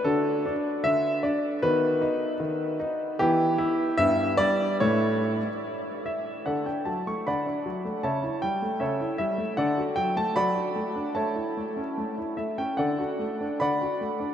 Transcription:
<<
  \new Staff \with { instrumentName = "Grand piano" } { \time 2/4 \key d \major \tempo 4 = 76 << { a'4 e''8 d''8 | b'4. r8 | g'4 e''8 d''8 | cis''4 r8 e''8 |
<a' d'' fis''>16 g''16 a''16 cis'''16 <d'' fis'' b''>4 | <cis'' e'' a''>8 g''8 <a' cis'' e''>8 e''8 | <a' d'' fis''>8 g''16 a''16 <d'' fis'' b''>4 | <cis'' e'' a''>4. e''16 g''16 |
<a' d'' fis''>4 <d'' fis'' b''>4 | } \\ { <d' fis'>2 | <b fis'>2 | <b e'>4 <b e'>4 | r2 |
r2 | r2 | r2 | r2 |
r2 | } >> }
  \new Staff \with { instrumentName = "Grand piano" } { \time 2/4 \key d \major d8 d'8 d8 d'8 | dis8 dis'8 dis8 dis'8 | e8 e'8 g,8 g8 | <a, a e'>4 r4 |
d16 d'16 fis16 a16 d16 d'16 fis16 a16 | cis16 e'16 g16 a16 cis16 e'16 g16 a16 | d16 fis'16 fis16 a16 fis16 fis'16 a16 d'16 | a16 e'16 a16 cis'16 a16 e'16 a16 cis'16 |
d16 fis'16 a16 d'16 d16 fis'16 a16 d'16 | }
>>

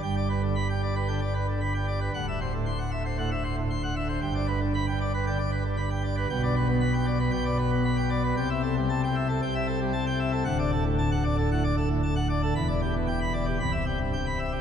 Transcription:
<<
  \new Staff \with { instrumentName = "Pipe organ" } { \time 4/4 \key g \major \tempo 4 = 115 g''16 d''16 b'16 d16 b''16 g''16 d''16 b'16 g''16 d''16 b'16 d16 b''16 g''16 d''16 b'16 | fis''16 e''16 c''16 a,16 c'''16 fis''16 e''16 c''16 fis''16 e''16 c''16 a,16 c'''16 fis''16 e''16 c''16 | g''16 d''16 b'16 d16 b''16 g''16 d''16 b'16 g''16 d''16 b'16 d16 b''16 g''16 d''16 b'16 | g''16 d''16 b'16 b16 b''16 g''16 d''16 b'16 g''16 d''16 b'16 b16 b''16 g''16 d''16 b'16 |
g''16 e''16 a'16 g16 a''16 g''16 e''16 a'16 g''16 e''16 a'16 g16 a''16 g''16 e''16 a'16 | fis''16 d''16 a'16 a,16 a''16 fis''16 d''16 a'16 fis''16 d''16 a'16 a,16 a''16 fis''16 d''16 a'16 | b''16 d''16 g'16 b,16 g''16 b''16 d''16 g'16 b''16 e''16 g'16 g,16 g''16 b''16 e''16 g'16 | }
  \new Staff \with { instrumentName = "Pipe organ" } { \clef bass \time 4/4 \key g \major << { g,2 d16 r4. r16 | d,2 a,16 r4. r16 | g,2 d16 r4. r16 | b,2 b,2 |
c2 c2 | d,2 a,16 r4. r16 | e,2 c,2 | } \\ { g,,1 | d,,1 | g,,1 | b,,2 b,,2 |
c,2 c,2 | d,,1 | e,,2 c,,2 | } >> }
>>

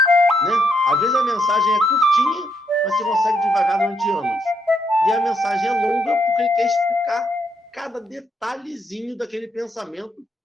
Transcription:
\new Staff \with { instrumentName = "Flute" } { \time 12/8 \key f \major \tempo 4. = 90 f''8 e'''8 d'''8 c'''8 e'''8 d'''8 c'''4 e'''8 d'''8 c'''8 r8 | d''8 c'''16 bes''16 a''8 g''4 f''8 bes''8 g''8 f''8 e''8 a''8 g''8 | g''4. f''2. r4. | }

